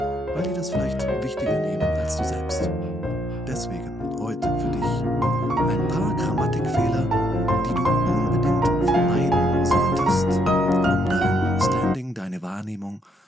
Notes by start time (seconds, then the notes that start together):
Already playing: C#2 C#5 F5
0.00 G#3 G#4
0.28 C5
0.37 F3 G#3 G#4 C#5
0.72 C2 D#5
0.99 C#5
1.08 G#3 F#4 C5
1.37 C#5
1.46 D#3 G#3 F#4 D#5
1.80 D#2 D#5
2.18 C4 F#4 F#5
2.49 C#5
2.59 F2 D#3 A3 F4 C5
3.03 A#1 C5
3.50 A#3 F4 A#4
4.00 C#3 A#3 F4
4.42 A#0 A#1 F4 F5
4.64 C#3 A#3 F4
4.82 A#0 A#1 A#4 A#5
5.03 C#3 A#3 F4
5.22 A#0 A#1 C5 C6
5.42 C#3 A#3 F4
5.50 C#6
5.57 A#0 A#1 A#4 A#5
5.78 D#3 C4 F#4
5.97 A#0 A#1
6.18 D#3 C4 F#4
6.38 A#0 A#1 G#4 G#5
6.59 D#3 C4 F#4
6.66 F#5
6.74 A1 A2 F4 F5
6.94 F3 C4 F4
7.11 A1 A2 A4 A5
7.32 F3 C4 F4
7.48 A1 A2 C5 C6
7.69 F3 C4 F4
7.76 C#6
7.85 A#0 A#1 C5 C6
8.05 F3 C#4 F4
8.26 A#0 A#1
8.44 F3 C#4 F4
8.62 A#0 A#1 A#4 A#5
8.81 F3 C#4 F4
8.88 G#5
8.94 F1 F2 F4 F5
9.13 G#3 C#4 F4
9.32 F1 F2 G#4 G#5
9.53 G#3 C#4 F4
9.71 F1 F2 C5 C6
9.91 G#3 C#4 F4
9.99 C#6
10.06 F#1 F#2 A#4 A#5
10.27 F#3 C#4 F4
10.46 F#1 F#2 D#5 D#6
10.68 F#3 C#4 F4
10.84 F#1 F#2 F5 F6
11.05 F#3 C#4 F4
11.11 F#6
11.21 F#1 F#2 F#4 F#5
11.42 F#3 A#3 D#4
11.61 F#1 F#2 C5 C6
11.82 F#3 A#3 D#4